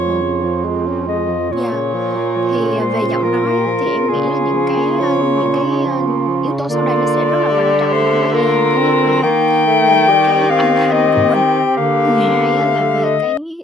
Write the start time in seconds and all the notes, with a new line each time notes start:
Already playing: F2 F4 C#5
0.00 F3
0.21 C#3
0.43 F3
0.64 G#3
0.86 C#4
1.07 G#3 D#5
1.29 F3
1.50 A#2 F4 C#5
1.73 C#3
1.94 F3
2.15 A#3
2.36 F3
2.58 C#3
2.80 A#2 C5
3.02 C#3
3.23 F3 A#4
3.45 A#3
3.66 F3
3.86 C#3
4.08 A#2 C#3 G#4
4.30 C#3
4.54 F3
4.76 A#3
5.00 F3 C#5
5.21 C#3
5.42 A#2
5.63 C#3
5.85 F3
6.07 A#3
6.27 F3
6.48 C#3
6.69 D3 A#3 F4 D5
7.52 G3 G4
7.92 A3 C5
8.33 A#3 F4 A#4
8.78 C4
9.22 D#3 A#3 D#4 G5
9.66 A3
10.08 G3 G4
10.50 C4 F5
10.92 G4 D#5
11.34 G5
11.77 D3 A#3 F5
12.62 A3
13.04 D#5